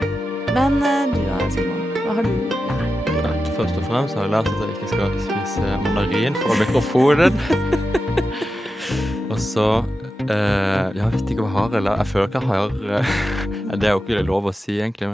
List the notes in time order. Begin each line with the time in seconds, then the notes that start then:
Already playing: D5
0.00 G1 G3 D4 F4 A#4
0.47 A#1 D5
0.57 G1
0.85 D5
1.12 F1 F3 C4 D#4 A#4
1.40 G1 C5
1.57 A#4
1.95 A#4
2.23 A#1 G3 A#3 C4 D4 G4 A#4 D5
2.51 C5
2.70 C2
2.79 A#1
3.06 D#2 D#3 G3 D4 D#4 G4 A#4 D5
3.63 F2 C5
4.45 G1 G3 D4 F4 A4 A#4 C5
4.54 A#4
4.91 A#1 A#4
5.02 G1
5.29 G4
5.56 F1 F3 C4 D#4 A#4
5.85 G1 A4
6.14 A#4
6.35 B4
6.41 C5
6.66 A#1 G3 A#3 C4 D4 G4 A#4
7.14 C2
7.24 A#1
7.50 G1 G3 D4 F4 A#4
8.08 A#1
8.89 C2 G3 C4 D#4 A4
8.98 A#4
9.36 A#1
9.64 G1
9.74 G1
10.02 C3
10.19 C3
10.48 C2
10.75 C3
11.03 A#1
11.12 C2 G3 C4 D#4 A#4
11.58 A#1
11.86 G1
11.96 G1
12.23 C3
12.41 C3
12.69 C2
12.97 C3
13.06 G1 G3 D4 F4 A#4
13.80 G1
14.08 D2
14.18 D2